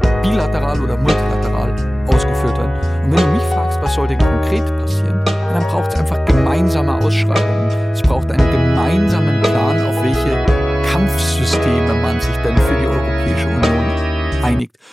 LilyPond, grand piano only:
\new Staff \with { instrumentName = "Grand piano" } { \time 6/8 \key e \lydian \tempo 4. = 57 << { r2. | r2 fis''8 gis''8 | r4. <g' dis''>16 <ais' g''>16 <cis'' ais''>16 <ais' g''>8 <g' dis''>16~ | <g' dis''>16 r2 r8. |
r2 r16 <b' gis''>16 <gis' e''>16 <fis' dis''>16~ | <fis' dis''>16 r2 r8. | r2. | } \\ { <gis, fis' gis' b' dis''>4. <gis, fis' gis' bis' dis''>4. | <cis fis' gis' b' cis''>4. <fis' gis' b' cis''>4. | <dis dis' g' ais' cis''>4. r4. | <e e' gis' b' cis'' dis''>4. <e' gis' b' dis''>4. |
<e e' gis' b' dis''>4. <e' gis' b' e''>4. | <cis e' gis' b' cis''>4. <e' gis' b' dis'' e''>4. | <cis e' gis' ais' bis' cis''>4. <dis e' g' cis'' dis''>4. | } >> }